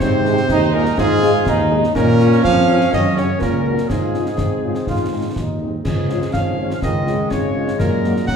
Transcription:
0.00 tuba G#2, euphonium C3, trombone section C4, woodwind section C5, cornet C5, concert bass drum, snare, crash
0.25 french horn section G#3 D#4 G#4, snare
0.37 snare
0.49 tuba D#2, trombone section D#4, concert bass drum, snare
0.73 euphonium A#2, french horn section G#3 D#4 G#4, cornet A#4, woodwind section A#4
0.85 snare
0.97 euphonium G#2, tuba G#2, trombone section F4, woodwind section G#4, cornet G#4, concert bass drum, snare
1.22 french horn section G#3 D#4 G#4, snare
1.46 tuba D#2, trombone section D#4, concert bass drum, snare
1.71 french horn section G#3 D#4 G#4
1.83 snare
1.94 euphonium A#2, tuba A#2, trombone section C#4, woodwind section A#4, cornet A#4, concert bass drum, snare, crash
2.20 french horn section C#4 F4, snare
2.32 snare
2.43 tuba F2, euphonium F3, woodwind section F5, cornet F5, concert bass drum, snare
2.69 french horn section C#4 F4
2.81 snare
2.91 tuba F#2, euphonium D#3, woodwind section D#5, cornet D#5, concert bass drum, snare
3.15 euphonium C#3, french horn section C#4 F#4, woodwind section C#5, cornet C#5, snare
3.39 tuba C#2, euphonium A#2, woodwind section A#4, cornet A#4, concert bass drum, snare
3.65 french horn section C#4 F#4
3.78 snare
3.87 tuba G#2, euphonium G#2, trombone section F4, woodwind section G#4, cornet G#4, concert bass drum, snare, crash
4.14 french horn section G#3 C#4 F4, snare
4.26 snare
4.38 tuba G#2, trombone section C4, concert bass drum, snare
4.64 french horn section G#3 C#4 F4
4.75 snare
4.87 tuba G#2, trombone section F4, concert bass drum, snare
5.12 french horn section G#3 C4 D#4
5.35 tuba D#2, trombone section D#4, concert bass drum, snare
5.62 french horn section G#3 C4 D#4
5.84 tuba C#2, euphonium G#2, woodwind section G#4, cornet G#4, concert bass drum, snare, crash
6.09 french horn section G#3 C#4 F4, snare
6.22 snare
6.33 tuba G#1, euphonium F3, trombone section C#4, woodwind section F5, cornet F5, concert bass drum, snare
6.58 french horn section G#3 C#4 F4
6.71 snare
6.82 tuba C#2, euphonium D#3, trombone section G#3, woodwind section D#5, cornet D#5, concert bass drum, snare
7.07 french horn section G#3 C#4 F4, snare
7.30 tuba G#1, euphonium C#3, woodwind section C#5, cornet C#5, concert bass drum, snare
7.55 french horn section G#3 C#4 F4
7.68 snare
7.79 tuba F#2, euphonium A#2, woodwind section A#4, cornet A#4, concert bass drum, snare, crash
8.04 french horn section F#3 A#3 D#4, snare
8.16 snare
8.27 tuba F#2, euphonium F#3, trombone section A#3, cornet F#5, woodwind section F#5, concert bass drum, snare

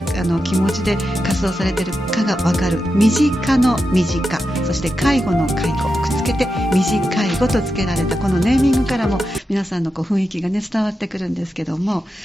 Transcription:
Already playing: fingered electric bass F2
0.05 fm electric piano F3 C4 D#4 A4, analog synth pad A4 F5 D#6, kick, closed hi-hat, shaker
0.24 shaker
0.37 fingered electric bass F2
0.52 fm electric piano F3 C4 D#4 A4, closed hi-hat, shaker
0.69 cross-stick, closed hi-hat, shaker
0.84 fingered electric bass C2, shaker
1.00 closed hi-hat
1.13 fm electric piano F3 C4 D#4 A4, closed hi-hat, shaker
1.31 fingered electric bass F2, kick, closed hi-hat, shaker
1.47 shaker
1.59 fm electric piano F3 C4 D#4 C5, kick
1.77 cross-stick, closed hi-hat, shaker
1.92 fingered electric bass C2, closed hi-hat, shaker
2.06 fm electric piano F3 C4 D#4 C5, closed hi-hat, shaker
2.39 fingered electric bass F2, closed hi-hat, shaker
2.53 fm electric piano F3 C4 D#4 A4, analog synth pad D#5, kick, closed hi-hat, shaker
2.71 shaker
2.85 fingered electric bass F2
2.99 fm electric piano F3 C4 D#4 A4, closed hi-hat, shaker
3.16 cross-stick, closed hi-hat, shaker
3.32 fingered electric bass C2, shaker
3.47 kick, closed hi-hat
3.61 fm electric piano F3 C4 D#4 A4, closed hi-hat, shaker
3.78 fingered electric bass F2, kick, closed hi-hat, shaker
3.94 shaker
4.07 fm electric piano F3 C4 D#4 C5, kick
4.24 cross-stick, closed hi-hat, shaker
4.39 fingered electric bass C2, closed hi-hat, shaker
4.54 fm electric piano F3 C4 D#4 C5, closed hi-hat, shaker
4.71 kick
4.86 fingered electric bass G1, closed hi-hat, shaker
5.00 fm electric piano F3 A#3 D4 G4, synth pluck F4, analog synth pad G4 F5, flute F5, kick, closed hi-hat, high conga, shaker
5.18 shaker
5.32 fingered electric bass G1, synth pluck F5
5.46 fm electric piano F3 A#3 D4 G4, flute G5, closed hi-hat, high conga, shaker
5.63 synth pluck G4, flute A#5, cross-stick, closed hi-hat, shaker
5.79 fingered electric bass D2, shaker
5.94 closed hi-hat, high conga
6.09 fm electric piano F3 A#3 D4 G4, flute A5, closed hi-hat, muted conga, low conga, shaker
6.25 fingered electric bass G1, synth pluck G4, flute G5, kick, closed hi-hat, shaker
6.40 muted conga, high conga, shaker
6.55 fm electric piano F3 A#3 D4 A4, kick
6.72 cross-stick, closed hi-hat, low conga, shaker
6.87 fingered electric bass D2, synth pluck F4, closed hi-hat, shaker
7.01 fm electric piano F3 A#3 D4 A4, closed hi-hat, high conga, shaker
7.18 synth pluck F5, flute F5
7.33 fingered electric bass G1, closed hi-hat, muted conga, shaker
7.47 fm electric piano F3 A#3 D4 G4, synth pluck G4, analog synth pad G5, kick, closed hi-hat, high conga, shaker
7.66 shaker
7.80 fingered electric bass G1
7.94 fm electric piano F3 A#3 D4 G4, closed hi-hat, high conga, shaker
8.11 synth pluck G4, cross-stick, closed hi-hat, shaker
8.26 fingered electric bass D2, shaker
8.42 kick, closed hi-hat, high conga
8.56 fm electric piano F3 A#3 D4 G4, closed hi-hat, muted conga, low conga, shaker
8.73 fingered electric bass G1, synth pluck F4, kick, closed hi-hat, shaker
8.89 high conga, shaker
9.02 fm electric piano F3 A#3 D4 A4, synth pluck F5, kick, muted conga
9.20 cross-stick, closed hi-hat, shaker
9.35 fingered electric bass D2, synth pluck G4, closed hi-hat

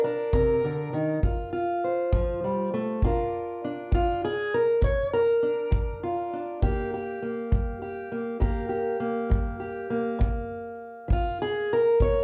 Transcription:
0.04 steel-string acoustic guitar D4 A#4
0.33 steel-string acoustic guitar C3 A#4, kick
0.65 steel-string acoustic guitar D3
0.93 steel-string acoustic guitar D#3
1.23 steel-string acoustic guitar F3 F4, kick
1.53 steel-string acoustic guitar F4
1.84 steel-string acoustic guitar C5
2.12 steel-string acoustic guitar F3, kick
2.44 steel-string acoustic guitar G3
2.74 steel-string acoustic guitar A3
3.02 steel-string acoustic guitar A#2 D4 F4 A#4, kick
3.64 steel-string acoustic guitar D4
3.92 steel-string acoustic guitar F3 F4, kick
4.25 steel-string acoustic guitar G#4
4.54 steel-string acoustic guitar A#4
4.81 steel-string acoustic guitar A#2 C#5, kick
5.13 steel-string acoustic guitar A#4
5.43 steel-string acoustic guitar D4
5.71 steel-string acoustic guitar F3, kick
6.03 steel-string acoustic guitar F4
6.33 steel-string acoustic guitar D4
6.62 steel-string acoustic guitar D#3 A#3 G4, kick
6.94 steel-string acoustic guitar G4
7.22 steel-string acoustic guitar A#3
7.52 steel-string acoustic guitar G3, kick
7.82 steel-string acoustic guitar G4
8.12 steel-string acoustic guitar A#3
8.40 steel-string acoustic guitar D#3 A#3 G4 A#4, kick
8.69 steel-string acoustic guitar G4
9.00 steel-string acoustic guitar A#3
9.30 steel-string acoustic guitar G3, kick
9.60 steel-string acoustic guitar G4
9.90 steel-string acoustic guitar A#3
10.19 steel-string acoustic guitar A#2, kick
11.08 steel-string acoustic guitar F3, kick
11.13 steel-string acoustic guitar F4
11.42 steel-string acoustic guitar G#4
11.73 steel-string acoustic guitar A#4
12.00 steel-string acoustic guitar A#2 C#5, kick

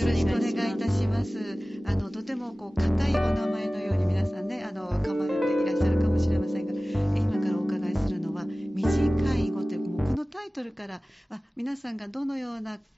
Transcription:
Already playing: analog synth bass E1, reed electric piano G3 A3 B3 C4 D4 E4 F#4 G4 A4 B4
0.88 analog synth bass G1
1.88 analog synth bass F#1
2.77 analog synth bass E1, reed electric piano G3 A3 D4 F#4
3.14 reed electric piano F#4 D5
3.91 analog synth bass F#1
4.91 analog synth bass G1
5.04 reed electric piano D4 A4
5.29 reed electric piano E4 C5
5.42 reed electric piano D4 B4
5.81 analog synth bass E1, reed electric piano G3 A3 D4 F#4
6.94 analog synth bass G1
7.33 reed electric piano G3 A3 D4 F#4
7.95 analog synth bass F#1
8.83 analog synth bass E1, reed electric piano A3 D4 F#4
8.88 reed electric piano G4
9.99 analog synth bass F#1

